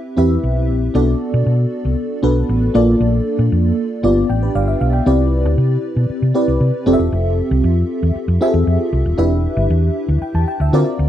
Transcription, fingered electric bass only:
0, 0, Header, 1, 3, 480
1, 0, Start_track
1, 0, Tempo, 514580
1, 886, Time_signature, 4, 2, 24, 8
1, 10344, End_track
2, 0, Start_track
2, 0, Title_t, "Fingered electric bass"
2, 0, Program_c, 0, 33
2, 164, Note_on_c, 0, 40, 89
2, 335, Note_off_c, 0, 40, 0
2, 405, Note_on_c, 0, 35, 88
2, 646, Note_off_c, 0, 35, 0
2, 646, Note_on_c, 0, 34, 99
2, 816, Note_off_c, 0, 34, 0
2, 883, Note_on_c, 0, 35, 105
2, 1054, Note_off_c, 0, 35, 0
2, 1247, Note_on_c, 0, 47, 101
2, 1332, Note_off_c, 0, 47, 0
2, 1365, Note_on_c, 0, 47, 96
2, 1535, Note_off_c, 0, 47, 0
2, 1725, Note_on_c, 0, 36, 86
2, 1810, Note_off_c, 0, 36, 0
2, 2082, Note_on_c, 0, 35, 91
2, 2254, Note_off_c, 0, 35, 0
2, 2324, Note_on_c, 0, 33, 89
2, 2495, Note_off_c, 0, 33, 0
2, 2564, Note_on_c, 0, 34, 115
2, 2735, Note_off_c, 0, 34, 0
2, 2802, Note_on_c, 0, 34, 117
2, 2973, Note_off_c, 0, 34, 0
2, 3160, Note_on_c, 0, 46, 100
2, 3247, Note_off_c, 0, 46, 0
2, 3284, Note_on_c, 0, 41, 101
2, 3455, Note_off_c, 0, 41, 0
2, 3763, Note_on_c, 0, 31, 101
2, 3934, Note_off_c, 0, 31, 0
2, 4007, Note_on_c, 0, 33, 85
2, 4177, Note_off_c, 0, 33, 0
2, 4245, Note_on_c, 0, 31, 97
2, 4416, Note_off_c, 0, 31, 0
2, 4486, Note_on_c, 0, 35, 91
2, 4656, Note_off_c, 0, 35, 0
2, 4724, Note_on_c, 0, 36, 110
2, 5087, Note_off_c, 0, 36, 0
2, 5087, Note_on_c, 0, 38, 88
2, 5172, Note_off_c, 0, 38, 0
2, 5203, Note_on_c, 0, 48, 97
2, 5374, Note_off_c, 0, 48, 0
2, 5563, Note_on_c, 0, 47, 85
2, 5649, Note_off_c, 0, 47, 0
2, 5804, Note_on_c, 0, 48, 90
2, 5890, Note_off_c, 0, 48, 0
2, 6043, Note_on_c, 0, 36, 82
2, 6129, Note_off_c, 0, 36, 0
2, 6161, Note_on_c, 0, 48, 100
2, 6248, Note_off_c, 0, 48, 0
2, 6399, Note_on_c, 0, 29, 110
2, 6487, Note_off_c, 0, 29, 0
2, 6522, Note_on_c, 0, 28, 82
2, 6609, Note_off_c, 0, 28, 0
2, 6644, Note_on_c, 0, 29, 101
2, 6900, Note_off_c, 0, 29, 0
2, 7006, Note_on_c, 0, 36, 108
2, 7091, Note_off_c, 0, 36, 0
2, 7125, Note_on_c, 0, 41, 100
2, 7296, Note_off_c, 0, 41, 0
2, 7487, Note_on_c, 0, 40, 92
2, 7572, Note_off_c, 0, 40, 0
2, 7723, Note_on_c, 0, 41, 97
2, 7809, Note_off_c, 0, 41, 0
2, 7963, Note_on_c, 0, 40, 92
2, 8050, Note_off_c, 0, 40, 0
2, 8087, Note_on_c, 0, 41, 97
2, 8172, Note_off_c, 0, 41, 0
2, 8326, Note_on_c, 0, 36, 95
2, 8411, Note_off_c, 0, 36, 0
2, 8446, Note_on_c, 0, 27, 91
2, 8531, Note_off_c, 0, 27, 0
2, 8563, Note_on_c, 0, 28, 111
2, 8819, Note_off_c, 0, 28, 0
2, 8924, Note_on_c, 0, 31, 108
2, 9010, Note_off_c, 0, 31, 0
2, 9049, Note_on_c, 0, 40, 120
2, 9219, Note_off_c, 0, 40, 0
2, 9407, Note_on_c, 0, 38, 94
2, 9492, Note_off_c, 0, 38, 0
2, 9649, Note_on_c, 0, 40, 91
2, 9734, Note_off_c, 0, 40, 0
2, 9887, Note_on_c, 0, 38, 94
2, 9972, Note_off_c, 0, 38, 0
2, 10008, Note_on_c, 0, 50, 102
2, 10093, Note_off_c, 0, 50, 0
2, 10252, Note_on_c, 0, 38, 100
2, 10335, Note_off_c, 0, 38, 0
2, 10344, End_track
3, 0, Start_track
3, 0, Title_t, "Muted fingered electric bass strokes"
3, 5687, Note_on_c, 9, 29, 50
3, 5780, Note_off_c, 9, 29, 0
3, 7607, Note_on_c, 9, 29, 47
3, 7701, Note_off_c, 9, 29, 0
3, 9529, Note_on_c, 9, 29, 50
3, 9622, Note_off_c, 9, 29, 0
3, 10344, End_track
0, 0, End_of_file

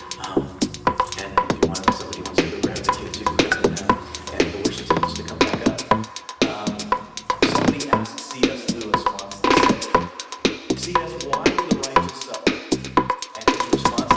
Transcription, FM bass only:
0, 0, Header, 1, 2, 480
1, 0, Start_track
1, 0, Tempo, 504202
1, 1548, Time_signature, 4, 2, 24, 8
1, 13480, End_track
2, 0, Start_track
2, 0, Title_t, "FM bass"
2, 0, Program_c, 0, 39
2, 348, Note_on_c, 0, 37, 89
2, 450, Note_off_c, 0, 37, 0
2, 589, Note_on_c, 0, 32, 89
2, 1188, Note_on_c, 0, 37, 104
2, 1202, Note_off_c, 0, 32, 0
2, 1289, Note_off_c, 0, 37, 0
2, 1548, Note_on_c, 0, 40, 100
2, 1649, Note_off_c, 0, 40, 0
2, 1788, Note_on_c, 0, 28, 83
2, 1889, Note_off_c, 0, 28, 0
2, 2268, Note_on_c, 0, 40, 88
2, 2370, Note_off_c, 0, 40, 0
2, 2509, Note_on_c, 0, 35, 89
2, 3108, Note_on_c, 0, 40, 108
2, 3123, Note_off_c, 0, 35, 0
2, 3210, Note_off_c, 0, 40, 0
2, 3468, Note_on_c, 0, 40, 98
2, 3569, Note_off_c, 0, 40, 0
2, 3708, Note_on_c, 0, 28, 84
2, 3810, Note_off_c, 0, 28, 0
2, 4188, Note_on_c, 0, 40, 88
2, 4290, Note_off_c, 0, 40, 0
2, 4428, Note_on_c, 0, 35, 88
2, 4663, Note_off_c, 0, 35, 0
2, 4669, Note_on_c, 0, 40, 81
2, 5239, Note_off_c, 0, 40, 0
2, 5388, Note_on_c, 0, 33, 98
2, 5490, Note_off_c, 0, 33, 0
2, 5628, Note_on_c, 0, 45, 85
2, 5730, Note_off_c, 0, 45, 0
2, 6108, Note_on_c, 0, 33, 88
2, 6210, Note_off_c, 0, 33, 0
2, 6349, Note_on_c, 0, 28, 87
2, 6949, Note_on_c, 0, 33, 107
2, 6963, Note_off_c, 0, 28, 0
2, 7050, Note_off_c, 0, 33, 0
2, 7309, Note_on_c, 0, 33, 97
2, 7410, Note_off_c, 0, 33, 0
2, 7549, Note_on_c, 0, 45, 84
2, 7650, Note_off_c, 0, 45, 0
2, 8029, Note_on_c, 0, 33, 87
2, 8130, Note_off_c, 0, 33, 0
2, 8268, Note_on_c, 0, 28, 89
2, 8868, Note_on_c, 0, 33, 104
2, 8882, Note_off_c, 0, 28, 0
2, 8970, Note_off_c, 0, 33, 0
2, 9228, Note_on_c, 0, 29, 100
2, 9330, Note_off_c, 0, 29, 0
2, 9468, Note_on_c, 0, 41, 85
2, 9570, Note_off_c, 0, 41, 0
2, 9947, Note_on_c, 0, 29, 88
2, 10049, Note_off_c, 0, 29, 0
2, 10187, Note_on_c, 0, 36, 89
2, 10787, Note_on_c, 0, 29, 106
2, 10801, Note_off_c, 0, 36, 0
2, 10889, Note_off_c, 0, 29, 0
2, 11148, Note_on_c, 0, 29, 99
2, 11249, Note_off_c, 0, 29, 0
2, 11388, Note_on_c, 0, 41, 83
2, 11490, Note_off_c, 0, 41, 0
2, 11868, Note_on_c, 0, 29, 86
2, 11970, Note_off_c, 0, 29, 0
2, 12109, Note_on_c, 0, 36, 91
2, 12344, Note_off_c, 0, 36, 0
2, 12350, Note_on_c, 0, 36, 99
2, 12450, Note_off_c, 0, 36, 0
2, 13070, Note_on_c, 0, 37, 97
2, 13170, Note_off_c, 0, 37, 0
2, 13309, Note_on_c, 0, 32, 84
2, 13410, Note_off_c, 0, 32, 0
2, 13480, End_track
0, 0, End_of_file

